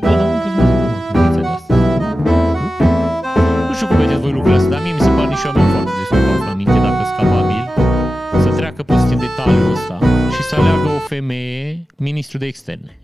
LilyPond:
<<
  \new Staff \with { instrumentName = "Bandoneon" } { \time 4/4 \key e \minor \tempo 4 = 108 <e' e''>2 <g' g''>8 <fis' fis''>8 <e' e''>8 <dis' dis''>8 | <e' e''>8 <fis' fis''>8 <e' e''>8. <c' c''>4.~ <c' c''>16 r8 | <fis' fis''>8 <a' a''>8 <e' e''>8 <g' g''>8 <a' a''>8 <b' b''>8 <c'' c'''>8 <a' a''>8 | <fis' fis''>4 <fis' fis''>8. <dis' dis''>4.~ <dis' dis''>16 r8 |
<fis' fis''>8 <a' a''>8 <b' b''>8 <a' a''>8 <b' b''>8 <c'' c'''>8 <b' b''>8 <a' a''>8 | }
  \new Staff \with { instrumentName = "Bandoneon" } { \time 4/4 \key e \minor <g b e'>8 r8 <g b e'>8 r8 <g b e'>8 r8 <g b e'>8 r8 | <a c' e'>8 r8 <a c' e'>8 r8 <a c' e'>8 r8 <a c' e'>8 r8 | <a e' fis'>8 r8 <a e' fis'>8 r8 <a e' fis'>8 r8 <a e' fis'>8 r8 | <b dis' fis'>8 r8 <b dis' fis'>8 r8 <b dis' fis'>8 r8 <b dis' fis'>8 r8 |
<b dis' fis'>8 r8 <b dis' fis'>8 r8 <b dis' fis'>8 r8 <b dis' fis'>8 r8 | }
  \new Staff \with { instrumentName = "Grand piano" } { \clef bass \time 4/4 \key e \minor <e, e g b g'>8 r8 <b,, b, e g b g'>8 r8 <e, e g b g'>8 r8 <b,, b, e g b g'>8 r32 cis,32 d,32 dis,32 | <e, e a c' a'>8 r8 <e, e a c' a'>8 r8 <e, e a c' a'>8 r8 <e, e a c' a'>8 r32 dis,32 e,32 f,32 | <fis, e fis a c' fis'>8 r8 <c, c e a c' fis'>8 r8 <fis, e fis a c' fis'>8 r8 <c, c e a c' fis'>8 r8 | <b,, b, dis fis b fis'>8 r8 <fis,, fis, dis fis b fis'>8 r8 <b,, b, dis fis b fis'>8 r8 <fis,, fis, dis fis b fis'>8 r8 |
<b,, b, dis fis b fis'>8 r8 <fis,, fis, dis fis b fis'>8 r8 <b,, b, dis fis b fis'>8 r8 <fis,, fis, dis fis b fis'>8 r8 | }
  \new Staff \with { instrumentName = "Double bass" } { \clef bass \time 4/4 \key e \minor e,8 r8 b,,8 r8 e,8 r8 b,,8 d,8 | e,8 r8 e,8 r8 e,8 r8 e,8 r8 | fis,,8 r8 c,8 r8 fis,,8 r8 c,8 r8 | b,,8 r8 fis,,8 r8 b,,8 r8 fis,,8 r8 |
b,,8 r8 fis,,8 r8 b,,8 r8 fis,,8 r8 | }
>>